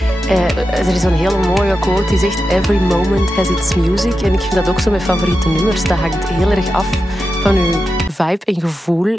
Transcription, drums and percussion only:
0.23 closed hi-hat medium
0.36 closed hi-hat soft
0.49 finger snap loud
0.49 kick loud
0.49 closed hi-hat soft
0.76 closed hi-hat medium
0.90 closed hi-hat soft
1.03 kick loud
1.03 closed hi-hat soft
1.30 closed hi-hat medium
1.44 closed hi-hat soft
1.57 finger snap loud
1.57 kick loud
1.57 closed hi-hat soft
1.83 closed hi-hat medium
1.97 closed hi-hat soft
2.10 kick loud
2.10 closed hi-hat soft
2.37 closed hi-hat medium
2.51 closed hi-hat soft
2.64 finger snap medium
2.64 kick loud
2.64 closed hi-hat soft
2.91 closed hi-hat medium
3.04 closed hi-hat soft
3.17 kick loud
3.17 closed hi-hat soft
3.45 closed hi-hat medium
3.58 closed hi-hat soft
3.71 finger snap medium
3.71 kick loud
3.71 closed hi-hat soft
3.98 closed hi-hat medium
4.11 closed hi-hat soft
4.24 kick loud
4.24 closed hi-hat soft
4.51 closed hi-hat medium
4.65 closed hi-hat soft
4.78 finger snap medium
4.78 kick loud
4.78 closed hi-hat soft
5.05 closed hi-hat medium
5.19 closed hi-hat soft
5.32 kick loud
5.32 closed hi-hat soft
5.59 closed hi-hat medium
5.72 closed hi-hat soft
5.85 finger snap medium
5.85 kick loud
5.85 closed hi-hat soft
6.12 closed hi-hat medium
6.26 closed hi-hat soft
6.39 kick loud
6.39 closed hi-hat soft
6.66 closed hi-hat medium
6.80 closed hi-hat soft
6.93 finger snap medium
6.93 kick loud
6.93 closed hi-hat soft
7.20 closed hi-hat medium
7.33 closed hi-hat soft
7.46 kick loud
7.46 closed hi-hat soft
7.73 closed hi-hat medium
7.87 closed hi-hat soft
8.00 finger snap medium
8.00 kick loud
8.00 closed hi-hat soft

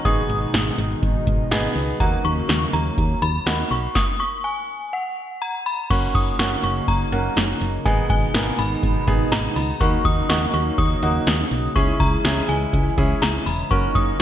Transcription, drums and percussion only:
0.05 kick loud
0.05 closed hi-hat medium
0.30 closed hi-hat medium
0.54 snare loud
0.54 closed hi-hat medium
0.78 closed hi-hat medium
1.03 kick medium
1.03 closed hi-hat medium
1.27 kick medium
1.27 closed hi-hat medium
1.51 snare loud
1.51 closed hi-hat medium
1.76 open hi-hat medium
2.00 kick loud
2.00 closed hi-hat medium
2.25 closed hi-hat medium
2.49 snare loud
2.49 closed hi-hat medium
2.73 closed hi-hat medium
2.98 kick medium
2.98 closed hi-hat medium
3.22 closed hi-hat medium
3.46 snare loud
3.46 closed hi-hat medium
3.71 open hi-hat medium
3.95 kick loud
3.95 snare medium
5.90 kick loud
5.90 closed hi-hat medium
5.90 crash loud
6.15 kick loud
6.15 closed hi-hat medium
6.39 snare loud
6.39 closed hi-hat medium
6.64 closed hi-hat medium
6.88 kick medium
6.88 closed hi-hat medium
7.12 closed hi-hat medium
7.37 snare loud
7.37 closed hi-hat medium
7.61 open hi-hat medium
7.86 kick loud
7.86 closed hi-hat medium
8.10 kick loud
8.10 closed hi-hat medium
8.34 snare loud
8.34 closed hi-hat medium
8.59 closed hi-hat medium
8.83 kick medium
8.83 closed hi-hat medium
9.08 kick medium
9.08 closed hi-hat medium
9.32 snare loud
9.32 closed hi-hat medium
9.56 open hi-hat medium
9.81 kick loud
9.81 closed hi-hat medium
10.05 kick loud
10.05 closed hi-hat medium
10.29 snare loud
10.29 closed hi-hat medium
10.54 closed hi-hat medium
10.78 kick medium
10.78 closed hi-hat medium
11.03 closed hi-hat medium
11.27 snare loud
11.27 closed hi-hat medium
11.51 open hi-hat medium
11.76 kick loud
11.76 closed hi-hat medium
12.00 kick medium
12.00 closed hi-hat medium
12.25 snare loud
12.25 closed hi-hat medium
12.49 closed hi-hat medium
12.73 kick medium
12.73 closed hi-hat medium
12.98 kick medium
12.98 closed hi-hat medium
13.22 snare loud
13.22 closed hi-hat medium
13.46 open hi-hat medium
13.71 kick loud
13.71 closed hi-hat medium
13.95 kick medium
13.95 closed hi-hat medium

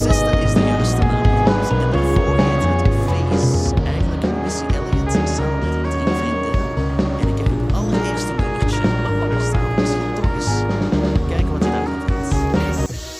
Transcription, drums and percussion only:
0.10 kick loud
0.10 ride medium
0.33 kick medium
0.33 ride medium
0.56 snare loud
0.56 ride medium
0.79 snare soft
0.79 ride medium
1.02 kick loud
1.02 ride medium
1.25 kick medium
1.25 ride medium
1.47 snare loud
1.47 ride medium
1.70 ride medium
1.93 ride medium
2.16 kick medium
2.16 ride medium
2.39 snare loud
2.39 ride medium
2.62 ride medium
2.85 kick medium
2.85 ride medium
3.08 ride medium
3.31 snare medium
3.43 high tom medium
3.54 mid tom medium
3.66 floor tom medium
3.77 kick loud
3.77 crash medium
4.00 kick medium
4.00 closed hi-hat medium
4.23 snare medium
4.23 closed hi-hat medium
4.46 snare soft
4.46 closed hi-hat medium
4.69 kick medium
4.69 closed hi-hat medium
4.92 kick medium
4.92 closed hi-hat medium
5.15 snare loud
5.15 closed hi-hat medium
5.38 closed hi-hat medium
5.61 closed hi-hat medium
5.84 closed hi-hat medium
6.07 snare loud
6.07 closed hi-hat medium
6.30 closed hi-hat medium
6.54 kick medium
6.54 closed hi-hat medium
6.77 closed hi-hat medium
6.99 snare loud
6.99 closed hi-hat medium
7.23 kick medium
7.23 closed hi-hat medium
7.46 kick loud
7.46 closed hi-hat medium
7.70 kick medium
7.70 closed hi-hat medium
7.93 snare loud
7.93 closed hi-hat medium
8.16 snare soft
8.16 closed hi-hat medium
8.39 kick medium
8.39 closed hi-hat medium
8.62 kick medium
8.62 closed hi-hat medium
8.84 snare loud
8.84 closed hi-hat medium
9.08 closed hi-hat medium
9.31 closed hi-hat medium
9.54 kick medium
9.54 closed hi-hat medium
9.78 snare medium
9.78 closed hi-hat medium
10.01 closed hi-hat medium
10.24 kick medium
10.24 closed hi-hat medium
10.47 closed hi-hat medium
10.69 snare soft
10.81 snare medium
10.92 snare medium
11.04 snare medium
11.15 kick loud
11.15 closed hi-hat medium
11.38 kick medium
11.38 closed hi-hat medium
11.61 snare loud
11.61 closed hi-hat medium
11.85 closed hi-hat medium
12.08 kick medium
12.08 closed hi-hat medium
12.31 kick medium
12.31 closed hi-hat medium
12.54 snare medium
12.54 closed hi-hat medium
12.77 closed hi-hat medium

